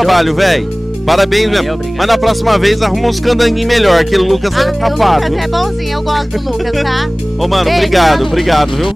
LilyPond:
<<
  \new Staff \with { instrumentName = "Alto flute" } { \time 5/4 \key bes \major \tempo 4 = 134 a'2 g'4 f'4. c''8 | bes'4 a'8 g'8 ees'4 bes'4. c''8 | d''4 bes'4 bes'4 a'4 r8 bes'8~ | bes'4 a'4 g'8 f'8 ees'4. r8 | }
  \new Staff \with { instrumentName = "Fingered electric bass" } { \clef bass \time 5/4 \key bes \major bes,,1~ bes,,4 | bes,,1~ bes,,4 | bes,,1~ bes,,4 | bes,,1~ bes,,4 | }
  \new DrumStaff \with { instrumentName = "Drums" } \drummode { \time 5/4 hh8 hh8 hh8 hh8 hh8 hh8 hh8 hh8 hh8 hh8 | hh8 hh8 hh8 hh8 hh8 hh8 hh8 hh8 hh8 hh8 | hh8 hh8 hh8 hh8 hh8 hh8 hh8 hh8 hh8 hh8 | hh8 hh8 hh8 hh8 hh8 hh8 \tuplet 3/2 { sn8 sn8 sn8 sn8 sn8 sn8 } | }
>>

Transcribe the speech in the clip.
trabalho, velho. Parabéns Valeu, mesmo. obrigado. Mas na próxima vez arruma uns candanguinhos melhor, aquele Lucas é Ah, o safado. Lucas é bonzinho, eu gosto do Lucas, tá? Ô, mano, Beijo, obrigado, tá, obrigado, viu?